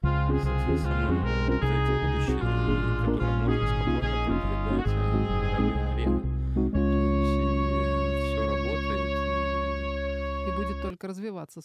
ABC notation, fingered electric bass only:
X:1
M:4/4
L:1/8
Q:"Swing" 1/4=139
K:Db
V:1 name="Fingered electric bass" clef=bass
D,,2 C,, E,, D,, F,, _C,,2 | C,,2 D,, C,, B,,, A,,, =A,,,2 | B,,,2 A,,, C,, B,,, F,,, =G,,,2 | A,,,2 G,,, B,,, C,,2 C,,2 |
D,,8- | D,,8 |]